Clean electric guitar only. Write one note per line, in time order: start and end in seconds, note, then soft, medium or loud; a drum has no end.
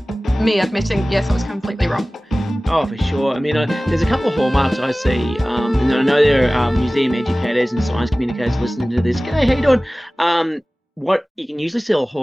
0.09 0.19 G#3 medium
0.28 muted clean electric guitar stroke soft
0.45 0.54 G#3 medium
0.62 muted clean electric guitar stroke soft
0.79 0.88 A3 medium
0.96 1.06 F3 medium
1.30 1.40 A#3 medium
1.64 1.73 G#3 medium
1.81 muted clean electric guitar stroke soft
1.98 muted clean electric guitar stroke soft
2.31 2.41 A#3 medium
2.49 2.58 A#3 medium
2.83 2.93 G#3 medium
2.99 muted clean electric guitar stroke soft
3.16 3.26 G#3 medium
3.34 muted clean electric guitar stroke soft
3.52 3.62 A#3 medium
3.68 3.78 F3 medium
4.03 4.13 A3 medium
4.37 4.47 G#3 loud
4.71 muted clean electric guitar stroke soft
5.05 5.15 A3 medium
5.23 5.32 A3 medium
5.57 5.66 G#3 medium
5.74 muted clean electric guitar stroke soft
5.90 6.00 G#3 medium
6.08 muted clean electric guitar stroke soft
6.24 6.34 A3 medium
6.41 6.51 F3 medium
6.75 6.85 A3 medium
7.10 7.20 G#3 medium
7.27 muted clean electric guitar stroke soft
7.43 muted clean electric guitar stroke medium
7.77 7.87 A3 medium
7.95 8.05 A3 medium
8.30 8.40 G#3 medium
8.46 muted clean electric guitar stroke soft
8.63 8.73 G#3 medium
8.80 muted clean electric guitar stroke soft
8.98 9.07 A3 medium
9.13 9.24 F3 medium
9.48 9.69 F3 medium